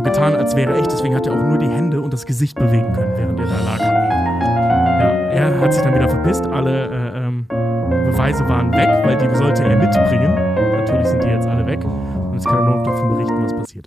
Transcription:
<<
  \new Staff \with { instrumentName = "Grand piano" } { \time 2/4 \key bes \major \tempo 4 = 96 << { d''4 a'4 | bes'4. r8 | \key bes \minor \tuplet 3/2 { des''4 c''8~ c''8 bes'4 } | f''16 ges''16 aes''16 bes''16 aes''16 f''16 ges''16 f''16 |
\tuplet 3/2 { ees''4 des''8 } c''16 des''16 c''16 bes'16 | a'4 r4 | \tuplet 3/2 { des''4 c''8~ c''8 bes'4 } | f''16 ees''16 des''16 c''16 bes'16 c''16 des''16 f''16 |
\tuplet 3/2 { ees''4 des''8 } c''16 des''16 ees''16 c''16 | des''4. r8 | \key bes \major \tuplet 3/2 { <d'' bes'' d'''>4 <c'' c'''>8~ <c'' c'''>8 <bes' bes''>4 } | } \\ { r2 | r2 | des'2 | ees'4 des'4 |
des'4 ees'4 | r2 | des'2 | ees'4 des'4 |
des'4 ees'4 | des'2 | r2 | } >> }
  \new Staff \with { instrumentName = "Grand piano" } { \clef bass \time 2/4 \key bes \major g16 d'16 bes16 bes'16 f16 ees'16 c'16 f'16 | <bes d' f'>4 r4 | \key bes \minor bes,8 ges,8 f,8 ges,8 | a,8 f,8 bes,8 f,8 |
ges8 f8 ees8 ees,8 | <f c' f'>4 r4 | bes,8 f,8 des,8 f,8 | a,8 a8 bes,8 aes,8 |
ges,8 ges,8 a,8 f,8 | bes,8 f,8 des,8 ges,8 | \key bes \major bes,4 <bes d' f'>4 | }
>>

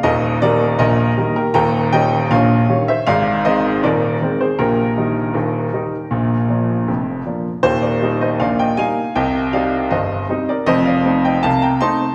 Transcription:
<<
  \new Staff \with { instrumentName = "Grand piano" } { \time 2/4 \key ees \major \tempo 4 = 79 <bes' ees''>8 <bes' d''>8 <bes' ees''>8. <g' bes'>16 | <g'' bes''>8 <ees'' g''>8 <des'' f''>8. <c'' fes''>16 | <d'' f''>8 <c'' ees''>8 <bes' d''>8. <aes' c''>16 | <g' bes'>2~ |
<g' bes'>4 r4 | <g' c''>16 <bes' d''>8 <c'' ees''>16 <d'' f''>16 <ees'' g''>16 <f'' aes''>8 | <ees'' g''>8 <d'' f''>8 <c'' ees''>8. <bes' d''>16 | <c'' ees''>16 <d'' f''>8 <ees'' g''>16 <f'' a''>16 <g'' bes''>16 <a'' c'''>8 | }
  \new Staff \with { instrumentName = "Grand piano" } { \clef bass \time 2/4 \key ees \major <ees,, ees,>8 <ees g bes>8 <bes,, bes,>8 <ees g bes>8 | <ees,, ees,>8 <ees g des'>8 <bes,, bes,>8 <ees g des'>8 | <aes,, aes,>8 <ees aes c'>8 <ees,, ees,>8 <ees aes c'>8 | <bes,, bes,>8 <ees g ees'>8 <ees,, ees,>8 <ees g ees'>8 |
<bes,, bes,>8 <f bes d'>8 <f,, f,>8 <f bes d'>8 | <ees,, ees,>8 <g bes ees'>8 <bes,, bes,>8 <g bes ees'>8 | <c, c>8 <g c' ees'>8 <g,, g,>8 <g c' ees'>8 | <f,, f,>8 <a c' ees'>8 <c, c>8 <a c' ees'>8 | }
>>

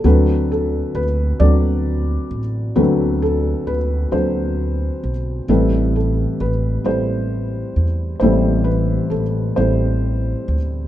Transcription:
<<
  \new Staff \with { instrumentName = "Felt piano" } { \time 6/8 \key d \mixolydian \tempo 4. = 44 << { b'8 a'8 b'8 d''4. | b'8 a'8 b'8 c''4 r8 | b'8 a'8 b'8 c''4. | c''8 b'8 a'8 c''4 r8 | } \\ { <fis c' d' a'>4 r8 <fis c' d' a'>4 r8 | <fis c' d' a'>4 r8 <fis c' d' a'>4 r8 | <g c' e' a'>4 r8 <g c' e' a'>4 r8 | <g c' e' a'>4 r8 <g c' e' a'>4 r8 | } >> }
  \new Staff \with { instrumentName = "Felt piano" } { \clef bass \time 6/8 \key d \mixolydian <d, d>2. | <d, d>2. | <a,, a,>2. | <a,, a,>2. | }
  \new Staff \with { instrumentName = "Upright bass" } { \clef bass \time 6/8 \key d \mixolydian d,4 d,8 d,4 a,,8 | d,4 d,8 d,4 b,,8 | a,,4 a,,8 a,,4 e,8 | a,,4 a,,8 a,,4 d,8 | }
>>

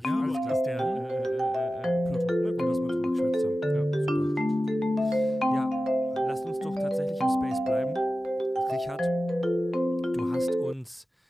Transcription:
\new Staff \with { instrumentName = "Marimba" } { \time 12/8 \key c \major \tempo 4. = 134 << { r4 f''8 e''4 g''4 c''4 g''4. | c''4 b'8 a'4 c''4 f'4 c''4. | a'4 g'8 f'4. r8 a'4 e''4. | g''4 f''8 e''4 g''4 g'4 d''4. |
g''4 f''8 e''4 g''4 c''4 g''4. | c''4 b'8 a'4 c''4 f'4 c''4. | } \\ { c'4 r8 c''4 g'4 r8 g'4 e''4 | f4 r8 f'4 c'4 r8 c'4 a'4 | d4 r8 d'4 a8 r4 a4 c''4 | c'4 r8 c''4 g'8 r4 g4 b'4 |
c'4 r8 c''4 g'4 r8 g'4 e''4 | f4 r8 f'4 c'4 r8 c'4 a'4 | } >> }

